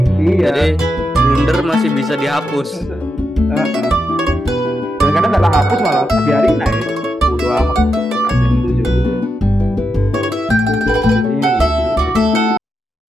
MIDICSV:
0, 0, Header, 1, 5, 480
1, 0, Start_track
1, 0, Key_signature, 2, "major"
1, 0, Tempo, 366077
1, 801, Time_signature, 6, 3, 24, 8
1, 16487, End_track
2, 0, Start_track
2, 0, Title_t, "Mandolin"
2, 0, Program_c, 0, 25
2, 1037, Note_on_c, 0, 71, 83
2, 1479, Note_off_c, 0, 71, 0
2, 1516, Note_on_c, 0, 74, 96
2, 1743, Note_off_c, 0, 74, 0
2, 1771, Note_on_c, 0, 73, 74
2, 1986, Note_off_c, 0, 73, 0
2, 2012, Note_on_c, 0, 71, 76
2, 2077, Note_off_c, 0, 71, 0
2, 2274, Note_on_c, 0, 69, 70
2, 2348, Note_off_c, 0, 69, 0
2, 2367, Note_on_c, 0, 69, 45
2, 2445, Note_off_c, 0, 69, 0
2, 2462, Note_on_c, 0, 69, 48
2, 2541, Note_off_c, 0, 69, 0
2, 2576, Note_on_c, 0, 69, 45
2, 2638, Note_off_c, 0, 69, 0
2, 2653, Note_on_c, 0, 69, 49
2, 2734, Note_off_c, 0, 69, 0
2, 2747, Note_on_c, 0, 69, 31
2, 2830, Note_off_c, 0, 69, 0
2, 2863, Note_on_c, 0, 69, 46
2, 2937, Note_off_c, 0, 69, 0
2, 2968, Note_on_c, 0, 69, 42
2, 3038, Note_off_c, 0, 69, 0
2, 3054, Note_on_c, 0, 69, 54
2, 3135, Note_off_c, 0, 69, 0
2, 3175, Note_on_c, 0, 69, 39
2, 3234, Note_off_c, 0, 69, 0
2, 3250, Note_on_c, 0, 69, 52
2, 3330, Note_off_c, 0, 69, 0
2, 4675, Note_on_c, 0, 73, 67
2, 4771, Note_off_c, 0, 73, 0
2, 4787, Note_on_c, 0, 73, 69
2, 4890, Note_off_c, 0, 73, 0
2, 4905, Note_on_c, 0, 76, 75
2, 4968, Note_off_c, 0, 76, 0
2, 5025, Note_on_c, 0, 76, 59
2, 5120, Note_off_c, 0, 76, 0
2, 5125, Note_on_c, 0, 74, 77
2, 5487, Note_off_c, 0, 74, 0
2, 5492, Note_on_c, 0, 73, 75
2, 5576, Note_off_c, 0, 73, 0
2, 5592, Note_on_c, 0, 73, 72
2, 5658, Note_off_c, 0, 73, 0
2, 5868, Note_on_c, 0, 71, 83
2, 6523, Note_off_c, 0, 71, 0
2, 6559, Note_on_c, 0, 74, 102
2, 7251, Note_on_c, 0, 78, 104
2, 7298, Note_off_c, 0, 74, 0
2, 7352, Note_off_c, 0, 78, 0
2, 7368, Note_on_c, 0, 78, 69
2, 7453, Note_off_c, 0, 78, 0
2, 7468, Note_on_c, 0, 78, 70
2, 7569, Note_off_c, 0, 78, 0
2, 7584, Note_on_c, 0, 78, 59
2, 7655, Note_off_c, 0, 78, 0
2, 7671, Note_on_c, 0, 78, 80
2, 7747, Note_off_c, 0, 78, 0
2, 7763, Note_on_c, 0, 78, 80
2, 7868, Note_off_c, 0, 78, 0
2, 7993, Note_on_c, 0, 76, 94
2, 8498, Note_off_c, 0, 76, 0
2, 8498, Note_on_c, 0, 71, 68
2, 8716, Note_off_c, 0, 71, 0
2, 8730, Note_on_c, 0, 73, 85
2, 8801, Note_off_c, 0, 73, 0
2, 8817, Note_on_c, 0, 73, 67
2, 8919, Note_off_c, 0, 73, 0
2, 8934, Note_on_c, 0, 73, 66
2, 9014, Note_off_c, 0, 73, 0
2, 9029, Note_on_c, 0, 73, 60
2, 9115, Note_off_c, 0, 73, 0
2, 9131, Note_on_c, 0, 73, 62
2, 9216, Note_off_c, 0, 73, 0
2, 9232, Note_on_c, 0, 73, 58
2, 9329, Note_off_c, 0, 73, 0
2, 9456, Note_on_c, 0, 74, 83
2, 9522, Note_off_c, 0, 74, 0
2, 9690, Note_on_c, 0, 76, 88
2, 9927, Note_on_c, 0, 74, 71
2, 9941, Note_off_c, 0, 76, 0
2, 10154, Note_off_c, 0, 74, 0
2, 10170, Note_on_c, 0, 78, 82
2, 10237, Note_off_c, 0, 78, 0
2, 10400, Note_on_c, 0, 76, 66
2, 10631, Note_off_c, 0, 76, 0
2, 10638, Note_on_c, 0, 74, 85
2, 10867, Note_off_c, 0, 74, 0
2, 10872, Note_on_c, 0, 73, 80
2, 11332, Note_off_c, 0, 73, 0
2, 11601, Note_on_c, 0, 71, 78
2, 12108, Note_off_c, 0, 71, 0
2, 13298, Note_on_c, 0, 73, 69
2, 13400, Note_off_c, 0, 73, 0
2, 13415, Note_on_c, 0, 73, 67
2, 13467, Note_off_c, 0, 73, 0
2, 13529, Note_on_c, 0, 76, 76
2, 13749, Note_off_c, 0, 76, 0
2, 13772, Note_on_c, 0, 79, 81
2, 13861, Note_off_c, 0, 79, 0
2, 13886, Note_on_c, 0, 79, 54
2, 13969, Note_off_c, 0, 79, 0
2, 13984, Note_on_c, 0, 79, 65
2, 14061, Note_off_c, 0, 79, 0
2, 14077, Note_on_c, 0, 79, 58
2, 14157, Note_off_c, 0, 79, 0
2, 14172, Note_on_c, 0, 79, 52
2, 14257, Note_off_c, 0, 79, 0
2, 14282, Note_on_c, 0, 79, 44
2, 14346, Note_off_c, 0, 79, 0
2, 14362, Note_on_c, 0, 79, 55
2, 14449, Note_off_c, 0, 79, 0
2, 14466, Note_on_c, 0, 79, 55
2, 14552, Note_off_c, 0, 79, 0
2, 14575, Note_on_c, 0, 79, 62
2, 14657, Note_off_c, 0, 79, 0
2, 14991, Note_on_c, 0, 78, 83
2, 15201, Note_off_c, 0, 78, 0
2, 15213, Note_on_c, 0, 76, 82
2, 15659, Note_off_c, 0, 76, 0
2, 15696, Note_on_c, 0, 74, 63
2, 15935, Note_on_c, 0, 76, 93
2, 15937, Note_off_c, 0, 74, 0
2, 16159, Note_off_c, 0, 76, 0
2, 16193, Note_on_c, 0, 78, 85
2, 16487, Note_off_c, 0, 78, 0
2, 16487, End_track
3, 0, Start_track
3, 0, Title_t, "Nylon-string guitar"
3, 0, Program_c, 1, 24
3, 0, Note_on_c, 1, 71, 46
3, 0, Note_on_c, 1, 73, 47
3, 0, Note_on_c, 1, 74, 51
3, 87, Note_on_c, 1, 54, 59
3, 236, Note_off_c, 1, 71, 0
3, 239, Note_off_c, 1, 73, 0
3, 243, Note_off_c, 1, 74, 0
3, 336, Note_on_c, 1, 71, 43
3, 343, Note_on_c, 1, 73, 40
3, 350, Note_on_c, 1, 74, 50
3, 551, Note_off_c, 1, 71, 0
3, 552, Note_off_c, 1, 54, 0
3, 558, Note_off_c, 1, 73, 0
3, 564, Note_off_c, 1, 74, 0
3, 566, Note_on_c, 1, 71, 42
3, 573, Note_on_c, 1, 73, 38
3, 580, Note_on_c, 1, 74, 47
3, 755, Note_off_c, 1, 71, 0
3, 759, Note_off_c, 1, 73, 0
3, 762, Note_off_c, 1, 74, 0
3, 813, Note_on_c, 1, 52, 61
3, 1049, Note_on_c, 1, 64, 37
3, 1055, Note_on_c, 1, 68, 39
3, 1064, Note_on_c, 1, 71, 44
3, 1272, Note_off_c, 1, 52, 0
3, 1273, Note_off_c, 1, 64, 0
3, 1275, Note_off_c, 1, 68, 0
3, 1279, Note_off_c, 1, 71, 0
3, 1288, Note_on_c, 1, 64, 43
3, 1293, Note_on_c, 1, 68, 39
3, 1295, Note_on_c, 1, 71, 47
3, 1528, Note_on_c, 1, 47, 58
3, 1669, Note_off_c, 1, 64, 0
3, 1670, Note_off_c, 1, 68, 0
3, 1673, Note_off_c, 1, 71, 0
3, 1765, Note_on_c, 1, 68, 40
3, 1771, Note_on_c, 1, 64, 43
3, 1777, Note_on_c, 1, 71, 50
3, 1988, Note_off_c, 1, 47, 0
3, 1990, Note_off_c, 1, 64, 0
3, 1998, Note_off_c, 1, 68, 0
3, 1998, Note_off_c, 1, 71, 0
3, 2005, Note_on_c, 1, 64, 39
3, 2012, Note_on_c, 1, 68, 38
3, 2017, Note_on_c, 1, 71, 46
3, 2192, Note_off_c, 1, 64, 0
3, 2196, Note_off_c, 1, 68, 0
3, 2196, Note_off_c, 1, 71, 0
3, 2263, Note_on_c, 1, 57, 55
3, 2485, Note_on_c, 1, 69, 36
3, 2495, Note_on_c, 1, 71, 33
3, 2506, Note_on_c, 1, 73, 41
3, 2710, Note_off_c, 1, 69, 0
3, 2711, Note_off_c, 1, 71, 0
3, 2716, Note_off_c, 1, 73, 0
3, 2719, Note_off_c, 1, 57, 0
3, 2724, Note_on_c, 1, 69, 40
3, 2729, Note_on_c, 1, 71, 41
3, 2731, Note_on_c, 1, 73, 50
3, 2967, Note_on_c, 1, 52, 49
3, 3113, Note_off_c, 1, 69, 0
3, 3113, Note_off_c, 1, 71, 0
3, 3117, Note_off_c, 1, 73, 0
3, 3215, Note_on_c, 1, 69, 44
3, 3219, Note_on_c, 1, 71, 43
3, 3228, Note_on_c, 1, 73, 45
3, 3436, Note_off_c, 1, 52, 0
3, 3450, Note_off_c, 1, 69, 0
3, 3455, Note_off_c, 1, 71, 0
3, 3459, Note_off_c, 1, 73, 0
3, 3465, Note_on_c, 1, 69, 39
3, 3473, Note_on_c, 1, 71, 34
3, 3475, Note_on_c, 1, 73, 46
3, 3649, Note_off_c, 1, 69, 0
3, 3652, Note_off_c, 1, 71, 0
3, 3655, Note_off_c, 1, 73, 0
3, 3699, Note_on_c, 1, 50, 59
3, 3938, Note_on_c, 1, 61, 38
3, 3941, Note_on_c, 1, 62, 35
3, 3947, Note_on_c, 1, 66, 41
3, 4162, Note_off_c, 1, 61, 0
3, 4162, Note_off_c, 1, 62, 0
3, 4163, Note_off_c, 1, 50, 0
3, 4172, Note_off_c, 1, 66, 0
3, 4176, Note_on_c, 1, 61, 49
3, 4181, Note_on_c, 1, 62, 37
3, 4188, Note_on_c, 1, 66, 47
3, 4422, Note_on_c, 1, 57, 55
3, 4561, Note_off_c, 1, 61, 0
3, 4562, Note_off_c, 1, 62, 0
3, 4568, Note_off_c, 1, 66, 0
3, 4652, Note_on_c, 1, 61, 46
3, 4655, Note_on_c, 1, 62, 43
3, 4668, Note_on_c, 1, 66, 48
3, 4879, Note_off_c, 1, 61, 0
3, 4884, Note_off_c, 1, 57, 0
3, 4887, Note_off_c, 1, 62, 0
3, 4895, Note_off_c, 1, 66, 0
3, 4895, Note_on_c, 1, 61, 48
3, 4903, Note_on_c, 1, 62, 45
3, 4911, Note_on_c, 1, 66, 51
3, 5082, Note_off_c, 1, 61, 0
3, 5087, Note_off_c, 1, 62, 0
3, 5092, Note_off_c, 1, 66, 0
3, 5132, Note_on_c, 1, 52, 61
3, 5356, Note_on_c, 1, 62, 47
3, 5362, Note_on_c, 1, 64, 40
3, 5374, Note_on_c, 1, 67, 46
3, 5586, Note_off_c, 1, 62, 0
3, 5589, Note_off_c, 1, 64, 0
3, 5596, Note_off_c, 1, 52, 0
3, 5599, Note_off_c, 1, 67, 0
3, 5601, Note_on_c, 1, 62, 54
3, 5606, Note_on_c, 1, 64, 39
3, 5614, Note_on_c, 1, 67, 52
3, 5845, Note_on_c, 1, 47, 63
3, 5990, Note_off_c, 1, 62, 0
3, 5991, Note_off_c, 1, 64, 0
3, 5997, Note_off_c, 1, 67, 0
3, 6087, Note_on_c, 1, 62, 48
3, 6093, Note_on_c, 1, 67, 54
3, 6095, Note_on_c, 1, 64, 39
3, 6302, Note_off_c, 1, 62, 0
3, 6311, Note_off_c, 1, 47, 0
3, 6313, Note_off_c, 1, 64, 0
3, 6315, Note_off_c, 1, 67, 0
3, 6318, Note_on_c, 1, 62, 46
3, 6330, Note_on_c, 1, 67, 50
3, 6332, Note_on_c, 1, 64, 38
3, 6509, Note_off_c, 1, 62, 0
3, 6516, Note_off_c, 1, 64, 0
3, 6517, Note_off_c, 1, 67, 0
3, 6581, Note_on_c, 1, 55, 58
3, 6816, Note_on_c, 1, 66, 45
3, 6827, Note_on_c, 1, 67, 39
3, 6827, Note_on_c, 1, 71, 46
3, 7036, Note_off_c, 1, 55, 0
3, 7038, Note_off_c, 1, 66, 0
3, 7052, Note_off_c, 1, 67, 0
3, 7052, Note_off_c, 1, 71, 0
3, 7054, Note_on_c, 1, 66, 56
3, 7067, Note_on_c, 1, 67, 45
3, 7070, Note_on_c, 1, 71, 63
3, 7284, Note_on_c, 1, 50, 65
3, 7435, Note_off_c, 1, 66, 0
3, 7443, Note_off_c, 1, 67, 0
3, 7443, Note_off_c, 1, 71, 0
3, 7525, Note_on_c, 1, 66, 48
3, 7534, Note_on_c, 1, 67, 45
3, 7541, Note_on_c, 1, 71, 48
3, 7750, Note_off_c, 1, 50, 0
3, 7756, Note_off_c, 1, 66, 0
3, 7759, Note_off_c, 1, 67, 0
3, 7771, Note_on_c, 1, 66, 49
3, 7773, Note_off_c, 1, 71, 0
3, 7777, Note_on_c, 1, 67, 41
3, 7789, Note_on_c, 1, 71, 48
3, 7958, Note_off_c, 1, 66, 0
3, 7960, Note_off_c, 1, 67, 0
3, 7969, Note_off_c, 1, 71, 0
3, 8019, Note_on_c, 1, 57, 63
3, 8254, Note_on_c, 1, 64, 40
3, 8261, Note_on_c, 1, 69, 38
3, 8266, Note_on_c, 1, 73, 51
3, 8476, Note_off_c, 1, 64, 0
3, 8479, Note_off_c, 1, 69, 0
3, 8482, Note_off_c, 1, 57, 0
3, 8484, Note_off_c, 1, 73, 0
3, 8490, Note_on_c, 1, 64, 46
3, 8499, Note_on_c, 1, 69, 42
3, 8500, Note_on_c, 1, 73, 57
3, 8741, Note_on_c, 1, 52, 54
3, 8880, Note_off_c, 1, 64, 0
3, 8881, Note_off_c, 1, 69, 0
3, 8884, Note_off_c, 1, 73, 0
3, 8986, Note_on_c, 1, 64, 40
3, 8995, Note_on_c, 1, 69, 41
3, 8995, Note_on_c, 1, 73, 47
3, 9203, Note_off_c, 1, 64, 0
3, 9206, Note_off_c, 1, 69, 0
3, 9207, Note_off_c, 1, 52, 0
3, 9217, Note_off_c, 1, 73, 0
3, 9218, Note_on_c, 1, 64, 46
3, 9224, Note_on_c, 1, 69, 42
3, 9232, Note_on_c, 1, 73, 51
3, 9408, Note_off_c, 1, 64, 0
3, 9410, Note_off_c, 1, 69, 0
3, 9416, Note_off_c, 1, 73, 0
3, 9462, Note_on_c, 1, 50, 56
3, 9720, Note_on_c, 1, 62, 46
3, 9726, Note_on_c, 1, 66, 40
3, 9730, Note_on_c, 1, 71, 47
3, 9928, Note_off_c, 1, 50, 0
3, 9935, Note_off_c, 1, 62, 0
3, 9945, Note_off_c, 1, 66, 0
3, 9949, Note_off_c, 1, 71, 0
3, 9951, Note_on_c, 1, 62, 47
3, 9959, Note_on_c, 1, 66, 43
3, 9970, Note_on_c, 1, 71, 51
3, 10190, Note_on_c, 1, 57, 57
3, 10332, Note_off_c, 1, 62, 0
3, 10338, Note_off_c, 1, 66, 0
3, 10341, Note_off_c, 1, 71, 0
3, 10434, Note_on_c, 1, 62, 47
3, 10442, Note_on_c, 1, 66, 41
3, 10449, Note_on_c, 1, 71, 55
3, 10651, Note_off_c, 1, 57, 0
3, 10660, Note_off_c, 1, 62, 0
3, 10667, Note_off_c, 1, 66, 0
3, 10670, Note_off_c, 1, 71, 0
3, 10675, Note_on_c, 1, 62, 46
3, 10683, Note_on_c, 1, 66, 43
3, 10687, Note_on_c, 1, 71, 49
3, 10859, Note_off_c, 1, 62, 0
3, 10864, Note_off_c, 1, 66, 0
3, 10865, Note_off_c, 1, 71, 0
3, 10911, Note_on_c, 1, 47, 62
3, 11150, Note_on_c, 1, 59, 45
3, 11156, Note_on_c, 1, 62, 39
3, 11162, Note_on_c, 1, 66, 50
3, 11372, Note_off_c, 1, 47, 0
3, 11375, Note_off_c, 1, 59, 0
3, 11377, Note_off_c, 1, 62, 0
3, 11380, Note_off_c, 1, 66, 0
3, 11390, Note_on_c, 1, 62, 39
3, 11397, Note_on_c, 1, 59, 45
3, 11397, Note_on_c, 1, 66, 55
3, 11624, Note_on_c, 1, 54, 54
3, 11771, Note_off_c, 1, 59, 0
3, 11772, Note_off_c, 1, 62, 0
3, 11773, Note_off_c, 1, 66, 0
3, 11856, Note_on_c, 1, 62, 44
3, 11863, Note_on_c, 1, 59, 55
3, 11863, Note_on_c, 1, 66, 53
3, 12071, Note_off_c, 1, 59, 0
3, 12076, Note_off_c, 1, 62, 0
3, 12081, Note_off_c, 1, 66, 0
3, 12085, Note_off_c, 1, 54, 0
3, 12090, Note_on_c, 1, 59, 43
3, 12091, Note_on_c, 1, 62, 45
3, 12097, Note_on_c, 1, 66, 53
3, 12278, Note_off_c, 1, 59, 0
3, 12281, Note_off_c, 1, 62, 0
3, 12284, Note_off_c, 1, 66, 0
3, 12342, Note_on_c, 1, 55, 70
3, 12583, Note_on_c, 1, 64, 39
3, 12586, Note_on_c, 1, 67, 46
3, 12588, Note_on_c, 1, 71, 54
3, 12795, Note_off_c, 1, 64, 0
3, 12796, Note_off_c, 1, 67, 0
3, 12800, Note_off_c, 1, 55, 0
3, 12805, Note_off_c, 1, 71, 0
3, 12809, Note_on_c, 1, 67, 52
3, 12814, Note_on_c, 1, 64, 51
3, 12820, Note_on_c, 1, 71, 55
3, 13051, Note_on_c, 1, 50, 61
3, 13194, Note_off_c, 1, 64, 0
3, 13195, Note_off_c, 1, 67, 0
3, 13200, Note_off_c, 1, 71, 0
3, 13285, Note_on_c, 1, 64, 51
3, 13285, Note_on_c, 1, 67, 46
3, 13297, Note_on_c, 1, 71, 55
3, 13506, Note_off_c, 1, 64, 0
3, 13507, Note_off_c, 1, 67, 0
3, 13510, Note_off_c, 1, 71, 0
3, 13515, Note_off_c, 1, 50, 0
3, 13520, Note_on_c, 1, 67, 39
3, 13527, Note_on_c, 1, 71, 52
3, 13529, Note_on_c, 1, 64, 47
3, 13713, Note_off_c, 1, 64, 0
3, 13714, Note_off_c, 1, 67, 0
3, 13716, Note_off_c, 1, 71, 0
3, 13765, Note_on_c, 1, 57, 54
3, 14003, Note_on_c, 1, 62, 41
3, 14011, Note_on_c, 1, 67, 34
3, 14014, Note_on_c, 1, 69, 42
3, 14221, Note_off_c, 1, 62, 0
3, 14225, Note_off_c, 1, 69, 0
3, 14227, Note_off_c, 1, 67, 0
3, 14233, Note_off_c, 1, 57, 0
3, 14234, Note_on_c, 1, 62, 53
3, 14243, Note_on_c, 1, 67, 42
3, 14244, Note_on_c, 1, 69, 57
3, 14431, Note_off_c, 1, 62, 0
3, 14433, Note_off_c, 1, 69, 0
3, 14434, Note_off_c, 1, 67, 0
3, 14485, Note_on_c, 1, 57, 57
3, 14732, Note_on_c, 1, 67, 43
3, 14740, Note_on_c, 1, 69, 44
3, 14742, Note_on_c, 1, 73, 53
3, 14947, Note_off_c, 1, 67, 0
3, 14953, Note_off_c, 1, 57, 0
3, 14953, Note_off_c, 1, 69, 0
3, 14960, Note_off_c, 1, 73, 0
3, 14963, Note_on_c, 1, 67, 47
3, 14968, Note_on_c, 1, 69, 41
3, 14975, Note_on_c, 1, 73, 48
3, 15155, Note_off_c, 1, 67, 0
3, 15158, Note_off_c, 1, 69, 0
3, 15162, Note_off_c, 1, 73, 0
3, 15200, Note_on_c, 1, 50, 52
3, 15443, Note_on_c, 1, 62, 39
3, 15452, Note_on_c, 1, 66, 51
3, 15453, Note_on_c, 1, 64, 42
3, 15669, Note_off_c, 1, 64, 0
3, 15671, Note_off_c, 1, 62, 0
3, 15672, Note_off_c, 1, 50, 0
3, 15674, Note_off_c, 1, 66, 0
3, 15684, Note_on_c, 1, 62, 49
3, 15691, Note_on_c, 1, 66, 47
3, 15692, Note_on_c, 1, 64, 42
3, 15927, Note_on_c, 1, 57, 60
3, 16073, Note_off_c, 1, 64, 0
3, 16074, Note_off_c, 1, 62, 0
3, 16076, Note_off_c, 1, 66, 0
3, 16157, Note_on_c, 1, 62, 51
3, 16166, Note_on_c, 1, 66, 52
3, 16168, Note_on_c, 1, 64, 44
3, 16372, Note_off_c, 1, 62, 0
3, 16379, Note_off_c, 1, 64, 0
3, 16387, Note_off_c, 1, 66, 0
3, 16388, Note_on_c, 1, 62, 41
3, 16394, Note_off_c, 1, 57, 0
3, 16394, Note_on_c, 1, 64, 40
3, 16403, Note_on_c, 1, 66, 47
3, 16487, Note_off_c, 1, 62, 0
3, 16487, Note_off_c, 1, 64, 0
3, 16487, Note_off_c, 1, 66, 0
3, 16487, End_track
4, 0, Start_track
4, 0, Title_t, "Mandolin"
4, 0, Program_c, 2, 25
4, 1054, Note_on_c, 2, 64, 77
4, 1488, Note_off_c, 2, 64, 0
4, 1535, Note_on_c, 2, 68, 70
4, 1753, Note_off_c, 2, 68, 0
4, 1803, Note_on_c, 2, 64, 62
4, 2003, Note_off_c, 2, 64, 0
4, 2024, Note_on_c, 2, 62, 69
4, 2090, Note_off_c, 2, 62, 0
4, 2261, Note_on_c, 2, 61, 62
4, 2342, Note_off_c, 2, 61, 0
4, 2374, Note_on_c, 2, 61, 41
4, 2449, Note_off_c, 2, 61, 0
4, 2478, Note_on_c, 2, 61, 42
4, 2550, Note_off_c, 2, 61, 0
4, 2585, Note_on_c, 2, 61, 34
4, 2652, Note_off_c, 2, 61, 0
4, 2710, Note_on_c, 2, 61, 42
4, 2764, Note_off_c, 2, 61, 0
4, 2779, Note_on_c, 2, 61, 37
4, 2846, Note_off_c, 2, 61, 0
4, 2885, Note_on_c, 2, 61, 41
4, 2949, Note_off_c, 2, 61, 0
4, 2971, Note_on_c, 2, 61, 36
4, 3037, Note_off_c, 2, 61, 0
4, 3053, Note_on_c, 2, 61, 40
4, 3134, Note_off_c, 2, 61, 0
4, 3157, Note_on_c, 2, 61, 38
4, 3237, Note_off_c, 2, 61, 0
4, 3253, Note_on_c, 2, 61, 47
4, 3332, Note_off_c, 2, 61, 0
4, 14260, Note_on_c, 2, 71, 45
4, 14329, Note_off_c, 2, 71, 0
4, 14345, Note_on_c, 2, 71, 52
4, 14430, Note_off_c, 2, 71, 0
4, 14446, Note_on_c, 2, 71, 37
4, 14526, Note_off_c, 2, 71, 0
4, 14542, Note_on_c, 2, 71, 59
4, 14639, Note_off_c, 2, 71, 0
4, 14976, Note_on_c, 2, 69, 65
4, 15193, Note_off_c, 2, 69, 0
4, 15226, Note_on_c, 2, 69, 63
4, 15666, Note_off_c, 2, 69, 0
4, 15721, Note_on_c, 2, 66, 63
4, 15927, Note_off_c, 2, 66, 0
4, 15952, Note_on_c, 2, 69, 63
4, 16168, Note_off_c, 2, 69, 0
4, 16202, Note_on_c, 2, 69, 76
4, 16487, Note_off_c, 2, 69, 0
4, 16487, End_track
5, 0, Start_track
5, 0, Title_t, "Upright bass"
5, 0, Program_c, 3, 32
5, 73, Note_on_c, 3, 42, 91
5, 542, Note_off_c, 3, 42, 0
5, 792, Note_on_c, 3, 40, 80
5, 1107, Note_off_c, 3, 40, 0
5, 1274, Note_on_c, 3, 52, 73
5, 1429, Note_off_c, 3, 52, 0
5, 1507, Note_on_c, 3, 35, 92
5, 1976, Note_off_c, 3, 35, 0
5, 3686, Note_on_c, 3, 38, 66
5, 4001, Note_off_c, 3, 38, 0
5, 4165, Note_on_c, 3, 38, 70
5, 4321, Note_off_c, 3, 38, 0
5, 4409, Note_on_c, 3, 38, 88
5, 4568, Note_off_c, 3, 38, 0
5, 5119, Note_on_c, 3, 40, 80
5, 5435, Note_off_c, 3, 40, 0
5, 5608, Note_on_c, 3, 40, 74
5, 5762, Note_off_c, 3, 40, 0
5, 5839, Note_on_c, 3, 40, 76
5, 6000, Note_off_c, 3, 40, 0
5, 6562, Note_on_c, 3, 43, 71
5, 6873, Note_off_c, 3, 43, 0
5, 7040, Note_on_c, 3, 43, 74
5, 7194, Note_off_c, 3, 43, 0
5, 7277, Note_on_c, 3, 43, 88
5, 7437, Note_off_c, 3, 43, 0
5, 8005, Note_on_c, 3, 45, 76
5, 8319, Note_off_c, 3, 45, 0
5, 8484, Note_on_c, 3, 45, 69
5, 8641, Note_off_c, 3, 45, 0
5, 8729, Note_on_c, 3, 45, 87
5, 8889, Note_off_c, 3, 45, 0
5, 9456, Note_on_c, 3, 38, 75
5, 9771, Note_off_c, 3, 38, 0
5, 9951, Note_on_c, 3, 38, 71
5, 10101, Note_off_c, 3, 38, 0
5, 10196, Note_on_c, 3, 38, 81
5, 10349, Note_off_c, 3, 38, 0
5, 10894, Note_on_c, 3, 35, 86
5, 11209, Note_off_c, 3, 35, 0
5, 11378, Note_on_c, 3, 35, 66
5, 11532, Note_off_c, 3, 35, 0
5, 11620, Note_on_c, 3, 35, 81
5, 11777, Note_off_c, 3, 35, 0
5, 12337, Note_on_c, 3, 31, 80
5, 12645, Note_off_c, 3, 31, 0
5, 12816, Note_on_c, 3, 31, 76
5, 12967, Note_off_c, 3, 31, 0
5, 13038, Note_on_c, 3, 31, 86
5, 13199, Note_off_c, 3, 31, 0
5, 13752, Note_on_c, 3, 33, 78
5, 14070, Note_off_c, 3, 33, 0
5, 14236, Note_on_c, 3, 33, 66
5, 14394, Note_off_c, 3, 33, 0
5, 14474, Note_on_c, 3, 33, 87
5, 14637, Note_off_c, 3, 33, 0
5, 15197, Note_on_c, 3, 38, 75
5, 15514, Note_off_c, 3, 38, 0
5, 15690, Note_on_c, 3, 38, 71
5, 15844, Note_off_c, 3, 38, 0
5, 15926, Note_on_c, 3, 38, 74
5, 16085, Note_off_c, 3, 38, 0
5, 16487, End_track
0, 0, End_of_file